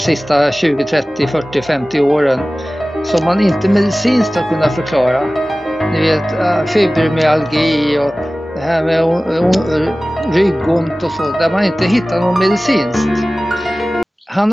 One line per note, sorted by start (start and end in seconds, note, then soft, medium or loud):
0.05 1.17 C2 medium
0.05 0.28 D#5 medium
0.19 0.42 C5 soft
0.35 0.49 D5 soft
0.49 0.72 D#5 medium
0.63 0.86 D#4 soft
0.63 0.86 G4 soft
0.78 1.01 D#5 medium
0.93 1.15 G5 medium
1.07 1.21 D#4 soft
1.07 1.21 C5 medium
1.22 2.33 C2 medium
1.22 1.44 F5 medium
1.37 1.59 B4 medium
1.51 1.65 C5 soft
1.66 1.88 F5 medium
1.80 2.03 G4 medium
1.95 2.17 F5 medium
2.10 2.31 G5 medium
2.24 2.37 B4 medium
2.37 3.47 D#2 medium
2.37 2.59 D#5 medium
2.52 2.74 C5 medium
2.66 2.80 D5 medium
2.80 3.02 D#5 medium
2.94 3.17 D#4 medium
2.94 3.17 G4 medium
3.09 3.31 D#5 medium
3.22 3.45 G5 medium
3.37 3.51 D#4 medium
3.37 3.50 C5 medium
3.51 4.61 G#1 medium
3.51 3.73 D#5 medium
3.66 3.88 C5 medium
3.79 3.93 D5 medium
3.93 4.15 D#5 medium
4.06 4.29 D#4 medium
4.06 4.29 G#4 medium
4.21 4.44 D#5 medium
4.35 4.58 G#5 loud
4.50 4.64 D#4 medium
4.50 4.64 C5 medium
4.64 5.76 C2 medium
4.64 4.87 D#5 medium
4.78 5.01 C5 medium
4.92 5.06 D5 medium
5.07 5.30 D#5 medium
5.21 5.44 D#4 medium
5.21 5.44 G4 medium
5.36 5.59 D#5 medium
5.50 5.73 G5 loud
5.65 5.80 D#4 medium
5.65 5.79 C5 medium
5.80 6.93 G#1 medium
5.80 6.03 D#5 medium
5.94 6.17 C5 medium
6.09 6.23 D5 medium
6.24 6.47 D#5 medium
6.38 6.61 D#4 medium
6.38 6.61 F4 medium
6.53 6.76 D#5 medium
6.67 6.90 F5 medium
6.82 6.96 D#4 medium
6.82 6.96 C5 medium
6.96 7.54 A#1 medium
6.96 7.20 D#5 medium
7.11 7.35 A#4 medium
7.25 7.40 C5 medium
7.40 7.56 D#5 medium
7.56 8.16 A#1 medium
7.56 7.80 D5 medium
7.72 7.97 A#4 medium
7.86 8.02 C5 medium
8.02 8.18 D5 medium
8.17 9.38 D#2 medium
8.17 8.43 D#5 medium
8.34 8.59 A#4 medium
8.49 8.65 C5 soft
8.65 8.90 D#5 medium
8.80 9.05 D#4 medium
8.80 9.05 G4 medium
8.95 9.20 D#5 medium
9.11 9.36 G5 medium
9.26 9.42 D#4 soft
9.26 9.42 A#4 soft
9.40 10.55 D#1 medium
9.40 10.56 D#2 medium
9.56 9.80 D#4 medium
9.71 9.95 A#4 medium
9.87 10.10 G5 medium
10.01 10.25 A#5 medium
10.16 10.40 D#5 medium
10.31 10.54 A#4 medium
10.46 10.60 G4 medium
10.60 11.74 G1 medium
10.76 10.99 D#4 medium
10.90 11.13 D#5 medium
11.05 11.28 A#5 medium
11.19 11.42 D#6 medium
11.34 11.57 D#5 medium
11.49 11.72 A#4 medium
11.63 11.78 D#4 medium
11.78 12.90 A#1 medium
11.93 12.16 F4 medium
12.06 12.30 D5 medium
12.22 12.44 A#5 medium
12.36 12.59 D6 loud
12.51 12.73 F5 medium
12.65 12.88 D5 medium
12.80 12.94 A#4 medium
12.94 14.03 D2 loud
13.08 13.31 F4 medium
13.23 13.45 F5 medium
13.37 13.60 A#5 medium
13.51 13.73 F6 loud
13.65 13.88 F5 medium
13.80 14.02 A#4 medium
13.94 14.03 F4 medium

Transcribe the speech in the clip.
sista 20, 30, 40, 50 åren som man inte medicinskt har kunnat förklara. Ni vet äh, fibromyalgi och det här med ryggont och så, där man inte hittar något medicinskt. Han